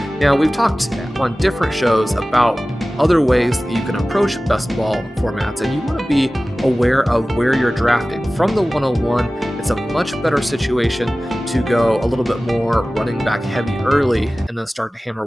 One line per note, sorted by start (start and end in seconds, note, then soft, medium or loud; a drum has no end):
0.00 3.24 D3 medium
0.00 3.24 G3 medium
0.00 5.13 A3 medium
0.00 0.47 D4 medium
0.00 0.17 E4 medium
0.00 0.47 G4 medium
0.00 1.37 G4 medium
0.00 0.47 A4 loud
0.21 0.29 G2 loud
0.21 0.31 D4 medium
0.21 kick loud
0.21 closed hi-hat medium
0.33 0.43 C4 medium
0.33 0.66 G4 medium
0.45 0.53 G1 loud
0.45 0.54 D4 medium
0.45 closed hi-hat medium
0.57 0.66 E4 medium
0.68 0.76 G1 loud
0.68 0.88 F4 medium
0.68 kick medium
0.68 closed hi-hat medium
0.80 mid tom medium
0.92 1.00 G1 loud
0.92 1.11 F4 medium
0.92 snare loud
0.92 closed hi-hat medium
1.04 mid tom medium
1.15 1.24 G1 loud
1.15 1.35 G4 medium
1.15 1.22 G4 medium
1.15 closed hi-hat medium
1.39 1.47 G1 loud
1.39 1.58 D4 medium
1.39 5.13 F4 medium
1.39 1.59 G4 medium
1.39 1.58 G4 medium
1.39 1.58 B4 loud
1.39 kick loud
1.39 closed hi-hat medium
1.63 1.71 G1 loud
1.63 2.36 D4 medium
1.63 1.82 F4 medium
1.63 2.36 G4 medium
1.63 1.70 A4 medium
1.63 2.36 A4 loud
1.63 kick medium
1.63 closed hi-hat medium
1.86 1.94 G1 loud
1.86 2.06 E4 medium
1.86 1.93 A4 medium
1.86 snare loud
1.86 closed hi-hat medium
2.10 2.18 G2 loud
2.10 2.20 D4 medium
2.10 kick loud
2.10 closed hi-hat medium
2.22 2.32 C4 medium
2.22 2.29 G4 medium
2.34 2.42 G1 loud
2.34 2.43 D4 medium
2.34 2.47 G4 medium
2.34 closed hi-hat medium
2.46 2.55 E4 medium
2.57 2.65 G1 medium
2.57 2.77 F4 medium
2.57 2.64 D5 medium
2.57 closed hi-hat medium
2.69 mid tom medium
2.81 2.89 G1 loud
2.81 3.00 F4 medium
2.81 snare loud
2.81 closed hi-hat medium
2.93 mid tom medium
3.05 3.13 G1 loud
3.05 3.24 G4 medium
3.05 kick loud
3.05 closed hi-hat medium
3.28 3.36 G1 loud
3.28 5.15 C3 medium
3.28 5.15 F3 medium
3.28 3.47 C4 medium
3.28 3.47 F4 medium
3.28 3.48 G4 medium
3.28 3.47 A4 loud
3.28 kick loud
3.28 closed hi-hat medium
3.52 3.60 G1 loud
3.52 4.25 C4 medium
3.52 3.71 F4 medium
3.52 4.25 F4 medium
3.52 4.25 A4 medium
3.52 3.59 A4 medium
3.52 kick medium
3.52 closed hi-hat medium
3.75 3.83 G1 loud
3.75 3.95 E4 medium
3.75 3.82 A4 medium
3.75 snare loud
3.75 closed hi-hat medium
3.99 4.07 G2 loud
3.99 4.09 D4 medium
3.99 kick loud
3.99 closed hi-hat medium
4.11 4.21 C4 medium
4.11 4.44 F4 medium
4.23 4.31 G1 loud
4.23 4.32 D4 medium
4.23 closed hi-hat medium
4.34 4.44 E4 medium
4.46 4.54 G1 loud
4.46 4.66 F4 medium
4.46 kick medium
4.46 closed hi-hat medium
4.58 mid tom medium
4.70 4.78 G1 loud
4.70 4.89 F4 medium
4.70 snare loud
4.70 closed hi-hat medium
4.82 mid tom medium
4.93 5.02 G1 loud
4.93 5.00 F4 medium
4.93 5.13 G4 medium
4.93 closed hi-hat medium
5.17 5.25 G1 loud
5.17 10.80 D3 medium
5.17 10.80 G3 medium
5.17 7.04 C4 medium
5.17 5.36 C4 medium
5.17 7.04 E4 medium
5.17 5.36 E4 medium
5.17 5.37 G4 loud
5.17 5.36 G4 loud
5.17 kick loud
5.17 closed hi-hat medium
5.41 5.49 G1 loud
5.41 6.14 C4 medium
5.41 6.14 E4 medium
5.41 5.60 F4 medium
5.41 6.14 G4 loud
5.41 5.48 A4 medium
5.41 kick medium
5.41 closed hi-hat medium
5.64 5.72 G1 loud
5.64 5.84 E4 medium
5.64 5.71 G4 medium
5.64 snare loud
5.64 closed hi-hat medium
5.88 5.96 G2 loud
5.88 5.98 D4 medium
5.88 kick loud
5.88 closed hi-hat medium
6.00 6.10 C4 medium
6.00 6.06 B4 medium
6.12 6.20 G1 loud
6.12 6.22 D4 medium
6.12 6.25 A4 medium
6.12 closed hi-hat medium
6.24 6.33 E4 medium
6.35 6.43 G1 medium
6.35 6.55 F4 medium
6.35 6.42 G4 medium
6.35 kick medium
6.35 closed hi-hat medium
6.47 mid tom medium
6.59 6.67 G1 loud
6.59 6.78 F4 medium
6.59 snare loud
6.59 closed hi-hat medium
6.82 6.91 G1 loud
6.82 7.02 G4 medium
6.82 kick loud
6.82 closed hi-hat medium
6.82 mid tom medium
6.82 cowbell medium
7.06 7.14 G1 loud
7.06 12.69 A3 medium
7.06 7.25 D4 medium
7.06 7.25 G4 medium
7.06 7.26 G4 medium
7.06 10.80 G4 medium
7.06 7.24 A4 loud
7.06 kick loud
7.06 closed hi-hat medium
7.30 7.38 G1 loud
7.30 8.03 D4 medium
7.30 7.49 F4 medium
7.30 8.03 G4 medium
7.30 7.36 A4 medium
7.30 8.03 A4 medium
7.30 kick loud
7.30 closed hi-hat medium
7.53 7.62 G1 loud
7.53 7.73 E4 medium
7.53 7.60 A4 medium
7.53 snare loud
7.53 closed hi-hat medium
7.77 7.85 G2 loud
7.77 7.87 D4 medium
7.77 kick loud
7.77 closed hi-hat medium
7.88 7.99 C4 medium
7.88 8.22 G4 medium
8.01 8.09 G1 loud
8.01 8.10 D4 medium
8.01 closed hi-hat medium
8.12 8.22 E4 medium
8.24 8.32 G1 loud
8.24 8.44 F4 medium
8.24 kick medium
8.24 closed hi-hat medium
8.36 mid tom medium
8.48 8.56 G1 loud
8.48 8.67 F4 medium
8.48 snare loud
8.48 closed hi-hat medium
8.60 mid tom medium
8.71 8.80 G1 loud
8.71 8.78 G4 medium
8.71 8.91 G4 medium
8.71 closed hi-hat medium
8.95 9.03 G1 loud
8.95 9.13 D4 medium
8.95 9.13 G4 medium
8.95 9.15 G4 loud
8.95 9.13 A4 loud
8.95 kick loud
8.95 closed hi-hat medium
9.18 9.26 G1 loud
9.18 9.92 D4 medium
9.18 9.38 F4 medium
9.18 9.92 G4 medium
9.18 9.92 A4 loud
9.18 9.26 A4 medium
9.18 kick medium
9.18 closed hi-hat medium
9.42 9.50 G1 loud
9.42 9.62 E4 medium
9.42 9.49 A4 medium
9.42 snare loud
9.42 closed hi-hat medium
9.66 9.74 G2 loud
9.66 9.76 D4 medium
9.66 kick loud
9.66 closed hi-hat medium
9.78 9.88 C4 medium
9.78 9.84 G4 medium
9.90 9.98 G1 loud
9.90 9.99 D4 medium
9.90 10.03 G4 medium
9.90 closed hi-hat medium
10.01 10.11 E4 medium
10.13 10.21 G1 loud
10.13 10.33 F4 medium
10.13 10.20 D5 medium
10.13 closed hi-hat medium
10.25 mid tom medium
10.37 10.45 G1 loud
10.37 10.56 F4 medium
10.37 snare loud
10.37 closed hi-hat medium
10.49 mid tom medium
10.60 10.69 G1 loud
10.60 10.80 G4 medium
10.60 kick loud
10.60 closed hi-hat medium
10.84 10.92 G1 loud
10.84 14.47 C3 medium
10.84 12.71 F3 medium
10.84 11.02 C4 medium
10.84 11.02 F4 medium
10.84 12.71 F4 medium
10.84 11.04 G4 loud
10.84 11.02 A4 loud
10.84 kick loud
10.84 closed hi-hat medium
11.07 11.15 G1 loud
11.07 11.81 C4 medium
11.07 11.27 F4 medium
11.07 11.81 F4 medium
11.07 11.14 A4 medium
11.07 11.81 A4 medium
11.07 kick medium
11.07 closed hi-hat medium
11.31 11.39 G1 loud
11.31 11.51 E4 medium
11.31 11.38 A4 medium
11.31 snare loud
11.31 closed hi-hat medium
11.55 11.63 G2 loud
11.55 11.65 D4 medium
11.55 kick loud
11.55 closed hi-hat medium
11.67 11.76 C4 medium
11.67 12.00 G4 medium
11.78 11.86 G1 loud
11.78 11.88 D4 medium
11.78 closed hi-hat medium
11.90 12.00 E4 medium
12.02 12.10 G1 loud
12.02 12.22 F4 medium
12.02 kick medium
12.02 closed hi-hat medium
12.14 mid tom medium
12.26 12.34 G1 loud
12.26 12.45 F4 medium
12.26 snare loud
12.26 closed hi-hat medium
12.38 mid tom medium
12.49 12.57 G1 loud
12.49 12.56 G4 medium
12.49 12.69 G4 medium
12.49 closed hi-hat medium
12.73 12.81 G1 loud
12.73 14.47 G3 medium
12.73 12.91 C4 medium
12.73 12.91 D4 medium
12.73 14.47 D4 medium
12.73 12.91 G4 loud
12.73 12.93 G4 loud
12.73 14.47 G4 medium
12.73 kick loud
12.73 closed hi-hat medium
12.73 high tom medium
12.85 high tom medium
12.97 13.05 G1 medium
12.97 13.70 C4 medium
12.97 13.70 D4 medium
12.97 13.16 F4 medium
12.97 13.70 G4 loud
12.97 13.04 A4 medium
12.97 closed hi-hat medium
12.97 high tom medium
13.09 high tom medium
13.20 13.28 G1 loud
13.20 13.40 E4 medium
13.20 13.27 A4 medium
13.20 closed hi-hat medium
13.20 mid tom medium
13.32 mid tom medium
13.44 13.52 G2 loud
13.44 13.54 D4 medium
13.44 closed hi-hat medium
13.44 mid tom medium
13.56 13.65 C4 medium
13.56 13.63 G4 medium
13.56 mid tom medium
13.67 13.75 G1 loud
13.67 13.77 D4 medium
13.67 13.81 G4 medium
13.67 closed hi-hat medium
13.67 mid tom medium
13.79 13.89 E4 medium
13.79 mid tom medium
13.91 13.99 G1 loud
13.91 14.11 F4 medium
13.91 13.98 C5 medium
13.91 closed hi-hat medium
13.91 mid tom medium
14.03 mid tom medium
14.15 14.23 G1 loud
14.15 14.34 F4 medium
14.15 closed hi-hat medium
14.15 floor tom loud
14.27 floor tom loud
14.38 14.46 G1 loud
14.38 14.47 G4 medium
14.38 closed hi-hat medium
14.38 floor tom loud